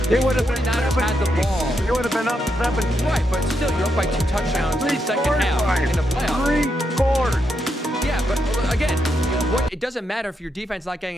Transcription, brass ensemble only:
X:1
M:4/4
L:1/16
Q:1/4=173
K:Ebphr
V:1 name="Brass ensemble"
z8 [DFc]8 | z8 z3 [EGB] z4 | z8 [EGB]8 | z8 z3 [=E^G=B] z4 |
z8 [=E^G=B]8 | z8 z3 [^D^F=B] z4 | z8 [^D^F=B]8 |]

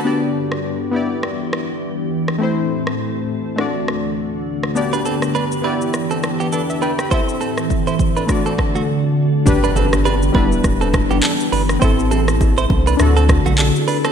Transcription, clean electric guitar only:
X:1
M:4/4
L:1/16
Q:"Swing 16ths" 1/4=102
K:G
V:1 name="Clean electric guitar"
z16 | z16 | z [DB] [CA] z [DB] z [DB] z2 [CA] z [B,G] [DA] z [DB] z | [Ec] z [CA] z2 [Ec] z [DB] z [CA] z [A,F] z4 |
z [DB] [CA] z [DB] z [DB] z2 [CA] z [B,G] [DA] z [DB] z | [Ec] z [CA] z2 [Ec] z [DB] z [CA] z [A,F] [DA] z [DB] [CA] |]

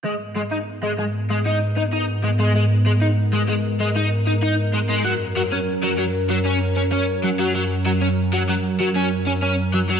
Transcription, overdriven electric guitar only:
X:1
M:4/4
L:1/16
Q:1/4=96
K:G#m
V:1 name="Overdriven electric guitar" clef=bass
G, z G, D z G, G, z G, D z D D z G, G, | G, z G, D z G, G, z G, D z D D z G, G, | F, z F, C z F, F, z F, C z C C z F, F, | F, z F, C z F, F, z F, C z C C z F, F, |]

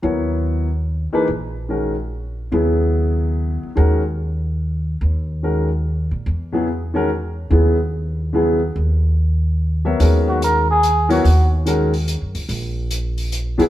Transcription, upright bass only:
X:1
M:3/4
L:1/8
Q:"Swing" 1/4=144
K:Ebphr
V:1 name="Upright bass" clef=bass
E,,4- E,, z | B,,,6 | E,,4- E,, z | E,,6 |
E,,4- E,, B,, | =E,,6 | E,,6 | E,,6 |
E,,6 | E,,4- (3E,, G,, D,, | B,,,4- B,,, B,, |]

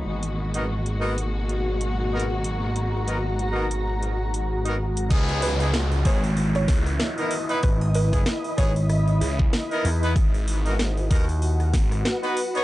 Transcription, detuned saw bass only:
X:1
M:4/4
L:1/8
Q:"Swing 16ths" 1/4=95
K:C#dor
V:1 name="Detuned saw bass" clef=bass
G,,,8- | G,,,8 | C,,2 C,, z2 C,, z2 | z4 z C,, z2 |
G,,,2 G,,, z2 G,,, z2 |]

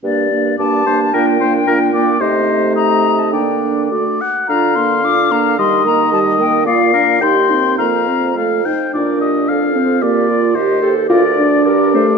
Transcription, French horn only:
X:1
M:2/4
L:1/8
Q:1/4=109
K:Gm
V:1 name="French horn"
B, B, B, B, | B, B, B, B, | A,4 | B,2 A, z |
[K:Bb] D B, D B, | G, B, G, B, | B, D E C | B, C A, E |
D3 C | B,2 z G | F D2 A, |]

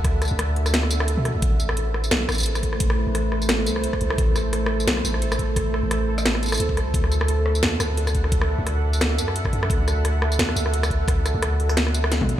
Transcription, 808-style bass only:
X:1
M:4/4
L:1/16
Q:"Swing 16ths" 1/4=174
K:Dmix
V:1 name="808-style bass" clef=bass
D,,3 D,,8- D,,2 B,,2 D,, | A,,,8 B,,,2 A,,,6- | A,,,3 A,,,6- A,,, C,,4 C,,2 | A,,,8 B,,,2 A,,,6- |
A,,,3 A,,,8- A,,, D,,2 C,,2 | D,,8 E,,2 D,,6- | D,,3 D,,6- D,, F,,4 F,,2 | D,,8 E,,2 D,,6- |
D,,3 D,,8- D,,2 B,,2 z |]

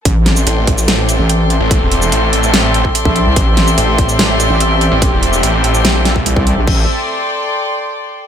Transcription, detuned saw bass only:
X:1
M:4/4
L:1/16
Q:1/4=145
K:Am
V:1 name="Detuned saw bass" clef=bass
z4 A,,,4 A,,,3 z4 A,,,- | A,,, E,,,3 A,,,2 A,,,2 A,,,3 z4 z | z4 A,,,4 A,,,3 z4 A,,,- | A,,, E,,,3 A,,,2 A,,,2 _B,,,4 z4 |
z16 |]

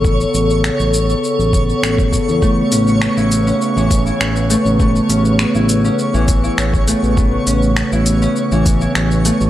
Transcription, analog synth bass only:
X:1
M:4/4
L:1/16
Q:1/4=101
K:A
V:1 name="Analog synth bass" clef=bass
A,,, z A,,,2 z A,,,2 z2 A,,,2 z A,,,2 z E,,- | E,, z A,,,2 z A,,,2 z2 A,,,2 z A,,,2 z A,,,- | A,,, z A,,,2 z A,,,2 z2 A,,,2 z A,,,2 z A,,,- | A,,, z A,,,2 z A,,,2 z2 A,,,2 z A,,,2 z A,,, |]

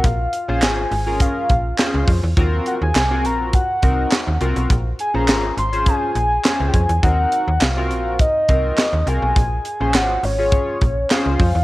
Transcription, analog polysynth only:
X:1
M:4/4
L:1/16
Q:1/4=103
K:Ebdor
V:1 name="Analog polysynth"
z3 [DFAc]2 z2 [DFAB]3 z2 [DFAc]2 z2 | [CFGB]3 z2 [CFGB]3 z2 [CEGB]2 z2 [CFGB]2 | z3 [DFAc]2 z2 [DFAc]3 z2 [DFAc]2 z2 | [CEGB]3 z2 [CFGB]3 z2 [CFGB]2 z2 [CFGB]2 |
z3 [DFAc]2 z2 [DFAd]3 z2 [DFAc]2 z2 |]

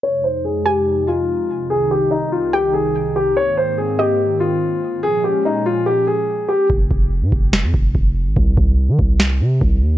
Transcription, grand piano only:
X:1
M:4/4
L:1/8
Q:1/4=144
K:Fm
V:1 name="Grand piano"
d c A G2 F3 | A G E F G A2 G | d c A G2 F3 | A G E F G A2 G |
z8 | z8 |]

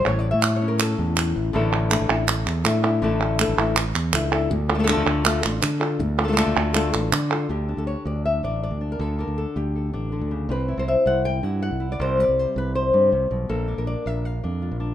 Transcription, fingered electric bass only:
X:1
M:4/4
L:1/16
Q:1/4=161
K:none
V:1 name="Fingered electric bass" clef=bass
A,,,3 A,,6- A,, E,,4 A,,,2 | A,,,4- A,,, A,,, A,,,4 E,,2 A,,4 | A,,,4- A,,, A,,, A,,,4 E,,2 ^C,,4 | D,,4- D,, D,, D,,4 A,,,2 D,4 |
D,,4- D,, D,, D,,4 A,,,2 D,4 | D,,3 D,,2 z D,,4 A,,,3 D,,3 | D,,3 D,,2 z D,,4 A,,,3 D,,3 | C,,3 C,,2 z C,,4 G,,3 C,,3 |
C,,3 C,,2 z C,,4 G,,2 C,,2 B,,,2 | _B,,,3 B,,,2 z B,,,4 F,,3 B,,,3 |]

